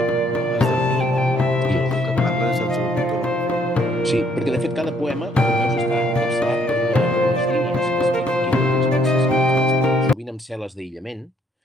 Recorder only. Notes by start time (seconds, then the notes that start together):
Already playing: D5
0.34 D5
0.60 A#5
0.65 A5
1.00 G5
1.13 A5
1.18 G5
1.38 E5
1.92 E5
2.17 F5
2.70 D#5
2.96 D5
3.23 C5
3.50 C5
3.77 A#4
5.36 G5
5.78 F5
5.89 F5
6.15 D5
6.42 D#5
6.67 D5
6.94 C5
7.35 D5
7.47 C5 D5
7.74 C5
8.13 A#4
8.26 C5
8.52 C5
8.91 D5
9.04 D#5
9.30 G5
9.82 A#4
10.10 C5